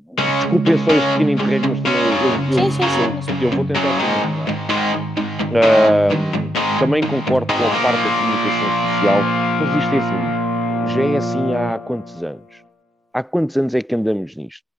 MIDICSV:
0, 0, Header, 1, 2, 480
1, 0, Start_track
1, 0, Key_signature, -5, "minor"
1, 0, Tempo, 471698
1, 208, Time_signature, 4, 2, 24, 8
1, 13753, End_track
2, 0, Start_track
2, 0, Title_t, "Overdriven electric guitar"
2, 0, Program_c, 0, 29
2, 183, Note_on_c, 0, 49, 63
2, 183, Note_on_c, 0, 56, 70
2, 193, Note_on_c, 0, 61, 74
2, 415, Note_off_c, 0, 49, 0
2, 423, Note_off_c, 0, 56, 0
2, 427, Note_off_c, 0, 61, 0
2, 428, Note_on_c, 0, 49, 53
2, 436, Note_on_c, 0, 56, 65
2, 656, Note_off_c, 0, 49, 0
2, 660, Note_off_c, 0, 56, 0
2, 675, Note_on_c, 0, 56, 59
2, 680, Note_on_c, 0, 49, 53
2, 897, Note_off_c, 0, 49, 0
2, 900, Note_off_c, 0, 56, 0
2, 909, Note_on_c, 0, 49, 82
2, 910, Note_on_c, 0, 56, 81
2, 918, Note_on_c, 0, 61, 76
2, 1147, Note_off_c, 0, 49, 0
2, 1148, Note_off_c, 0, 56, 0
2, 1151, Note_off_c, 0, 61, 0
2, 1175, Note_on_c, 0, 49, 61
2, 1183, Note_on_c, 0, 56, 64
2, 1391, Note_off_c, 0, 49, 0
2, 1395, Note_off_c, 0, 56, 0
2, 1419, Note_on_c, 0, 56, 59
2, 1424, Note_on_c, 0, 49, 50
2, 1633, Note_off_c, 0, 56, 0
2, 1636, Note_off_c, 0, 49, 0
2, 1659, Note_on_c, 0, 49, 59
2, 1663, Note_on_c, 0, 56, 64
2, 1873, Note_off_c, 0, 49, 0
2, 1875, Note_off_c, 0, 56, 0
2, 1885, Note_on_c, 0, 49, 75
2, 1901, Note_on_c, 0, 56, 75
2, 1901, Note_on_c, 0, 61, 78
2, 2117, Note_off_c, 0, 49, 0
2, 2124, Note_off_c, 0, 56, 0
2, 2124, Note_off_c, 0, 61, 0
2, 2142, Note_on_c, 0, 42, 61
2, 2142, Note_on_c, 0, 49, 66
2, 2150, Note_on_c, 0, 54, 72
2, 2365, Note_off_c, 0, 42, 0
2, 2365, Note_off_c, 0, 49, 0
2, 2369, Note_off_c, 0, 54, 0
2, 2385, Note_on_c, 0, 42, 56
2, 2391, Note_on_c, 0, 49, 60
2, 2597, Note_off_c, 0, 42, 0
2, 2600, Note_off_c, 0, 49, 0
2, 2620, Note_on_c, 0, 49, 63
2, 2621, Note_on_c, 0, 42, 57
2, 2835, Note_off_c, 0, 42, 0
2, 2835, Note_off_c, 0, 49, 0
2, 2866, Note_on_c, 0, 42, 68
2, 2871, Note_on_c, 0, 49, 83
2, 2875, Note_on_c, 0, 54, 83
2, 3087, Note_off_c, 0, 42, 0
2, 3090, Note_off_c, 0, 49, 0
2, 3092, Note_off_c, 0, 54, 0
2, 3106, Note_on_c, 0, 49, 64
2, 3107, Note_on_c, 0, 42, 58
2, 3318, Note_off_c, 0, 49, 0
2, 3319, Note_off_c, 0, 42, 0
2, 3338, Note_on_c, 0, 42, 51
2, 3348, Note_on_c, 0, 49, 65
2, 3554, Note_off_c, 0, 42, 0
2, 3559, Note_off_c, 0, 49, 0
2, 3582, Note_on_c, 0, 49, 64
2, 3589, Note_on_c, 0, 42, 57
2, 3796, Note_off_c, 0, 49, 0
2, 3799, Note_off_c, 0, 42, 0
2, 3813, Note_on_c, 0, 42, 83
2, 3824, Note_on_c, 0, 54, 83
2, 3827, Note_on_c, 0, 49, 77
2, 4040, Note_off_c, 0, 42, 0
2, 4046, Note_off_c, 0, 54, 0
2, 4048, Note_off_c, 0, 49, 0
2, 4051, Note_on_c, 0, 44, 65
2, 4058, Note_on_c, 0, 51, 64
2, 4064, Note_on_c, 0, 56, 74
2, 4279, Note_off_c, 0, 44, 0
2, 4283, Note_off_c, 0, 51, 0
2, 4286, Note_off_c, 0, 56, 0
2, 4305, Note_on_c, 0, 51, 67
2, 4308, Note_on_c, 0, 44, 53
2, 4517, Note_off_c, 0, 51, 0
2, 4518, Note_off_c, 0, 44, 0
2, 4550, Note_on_c, 0, 44, 57
2, 4567, Note_on_c, 0, 51, 58
2, 4759, Note_off_c, 0, 44, 0
2, 4767, Note_off_c, 0, 51, 0
2, 4774, Note_on_c, 0, 44, 80
2, 4781, Note_on_c, 0, 51, 70
2, 4784, Note_on_c, 0, 56, 84
2, 5000, Note_off_c, 0, 44, 0
2, 5003, Note_off_c, 0, 51, 0
2, 5005, Note_off_c, 0, 56, 0
2, 5024, Note_on_c, 0, 44, 57
2, 5028, Note_on_c, 0, 51, 64
2, 5235, Note_off_c, 0, 44, 0
2, 5237, Note_off_c, 0, 51, 0
2, 5263, Note_on_c, 0, 44, 50
2, 5263, Note_on_c, 0, 51, 63
2, 5474, Note_off_c, 0, 44, 0
2, 5474, Note_off_c, 0, 51, 0
2, 5488, Note_on_c, 0, 44, 54
2, 5500, Note_on_c, 0, 51, 58
2, 5706, Note_off_c, 0, 44, 0
2, 5709, Note_off_c, 0, 51, 0
2, 5721, Note_on_c, 0, 51, 83
2, 5723, Note_on_c, 0, 44, 66
2, 5736, Note_on_c, 0, 56, 76
2, 5952, Note_off_c, 0, 51, 0
2, 5953, Note_off_c, 0, 44, 0
2, 5959, Note_off_c, 0, 56, 0
2, 5968, Note_on_c, 0, 44, 52
2, 5974, Note_on_c, 0, 51, 57
2, 6185, Note_off_c, 0, 44, 0
2, 6188, Note_off_c, 0, 51, 0
2, 6210, Note_on_c, 0, 44, 54
2, 6217, Note_on_c, 0, 51, 60
2, 6426, Note_off_c, 0, 44, 0
2, 6429, Note_off_c, 0, 51, 0
2, 6445, Note_on_c, 0, 44, 54
2, 6446, Note_on_c, 0, 51, 58
2, 6653, Note_off_c, 0, 44, 0
2, 6663, Note_off_c, 0, 51, 0
2, 6665, Note_on_c, 0, 44, 71
2, 6679, Note_on_c, 0, 56, 89
2, 6680, Note_on_c, 0, 51, 83
2, 6887, Note_off_c, 0, 44, 0
2, 6892, Note_off_c, 0, 51, 0
2, 6899, Note_on_c, 0, 44, 64
2, 6904, Note_on_c, 0, 51, 67
2, 6909, Note_off_c, 0, 56, 0
2, 7129, Note_off_c, 0, 44, 0
2, 7132, Note_off_c, 0, 51, 0
2, 7145, Note_on_c, 0, 44, 53
2, 7146, Note_on_c, 0, 51, 61
2, 7371, Note_off_c, 0, 44, 0
2, 7372, Note_off_c, 0, 51, 0
2, 7398, Note_on_c, 0, 44, 54
2, 7399, Note_on_c, 0, 51, 56
2, 7610, Note_off_c, 0, 44, 0
2, 7611, Note_off_c, 0, 51, 0
2, 7623, Note_on_c, 0, 44, 69
2, 7623, Note_on_c, 0, 51, 70
2, 7625, Note_on_c, 0, 56, 77
2, 7840, Note_off_c, 0, 51, 0
2, 7844, Note_on_c, 0, 46, 73
2, 7859, Note_off_c, 0, 44, 0
2, 7860, Note_off_c, 0, 56, 0
2, 7865, Note_on_c, 0, 53, 70
2, 7885, Note_on_c, 0, 58, 78
2, 11878, Note_off_c, 0, 46, 0
2, 11900, Note_off_c, 0, 53, 0
2, 11920, Note_off_c, 0, 58, 0
2, 13753, End_track
0, 0, End_of_file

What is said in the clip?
desculpem só este pequeno interregno, mas também eu, eu, sim, sim, sim, eu, eu, vou tentar ser muito rápido. Uh, também concordo com a parte da comunicação social, mas isto é assim, já é assim há quantos anos? Há quantos anos é que andamos nisto?